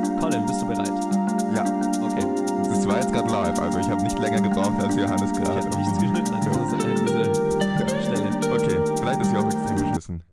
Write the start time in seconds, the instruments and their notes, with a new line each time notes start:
Already playing: felt piano G3 C4 F4, analog synth pad D4 G4 F5 A#5, singing bowl F4
0.03 kalimba D4, shaker
0.19 kalimba A#3, shaker
0.32 shaker
0.48 shaker
0.59 shaker
0.75 shaker
0.86 shaker
1.02 shaker
1.11 kalimba G3, shaker
1.27 kalimba A3, shaker
1.38 kalimba A3, shaker
1.54 kalimba A#3, shaker
1.65 kalimba D4, shaker
1.81 kalimba A#3, shaker
1.93 shaker
2.10 shaker
2.18 felt piano G3 C4 F4, shaker
2.37 shaker
2.48 shaker
2.64 shaker
2.73 kalimba G3, shaker
2.89 kalimba A3, shaker
3.00 kalimba A3, shaker
3.16 kalimba A#3, shaker
3.27 kalimba D4, shaker
3.44 kalimba A#3, shaker
3.56 shaker
3.72 shaker
3.83 shaker
3.99 shaker
4.10 shaker
4.26 shaker
4.35 kalimba G3, shaker
4.51 kalimba A3, shaker
4.62 kalimba A3, shaker
4.78 kalimba A#3, shaker
4.89 kalimba D4, shaker
5.06 kalimba A#3, shaker
5.18 shaker
5.34 shaker
5.45 shaker
5.61 shaker
5.72 shaker
5.87 kalimba F3, shaker
5.98 kalimba G3, shaker
6.14 kalimba A3, shaker
6.25 kalimba D4, shaker
6.41 kalimba D3, shaker
6.50 analog synth pad D#3 G3 G5, felt piano G3 C4 F4, kalimba D4, shaker
6.68 kalimba A#3, shaker
6.80 electric slide guitar A4, shaker
6.95 kalimba A3, shaker
7.07 electric slide guitar A#4, shaker
7.24 shaker
7.34 shaker
7.51 shaker
7.60 kalimba G3, electric slide guitar D5, shaker
7.77 kalimba A3, shaker
7.87 kalimba A3, electric slide guitar D5, shaker
8.04 kalimba A#3, shaker
8.15 kalimba D4, shaker
8.30 kalimba A#3, shaker
8.42 electric slide guitar A#4, shaker
8.58 kalimba A3, shaker
8.70 shaker
8.86 shaker
8.97 shaker
9.13 shaker
9.23 kalimba G3, shaker
9.39 kalimba A3, shaker
9.50 kalimba A3, shaker
9.66 kalimba A#3, shaker
9.77 kalimba D4, shaker
9.93 kalimba A#3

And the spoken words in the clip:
Colin, bist du bereit? ja, Okay. Das war jetzt gerade live, also ich habe nicht länger gebraucht als Johannes Ich gerade. habe um nichts geschnitten an, dieses, an diese Ja. Stelle. Okay, vielleicht ist sie auch extrem beschissen.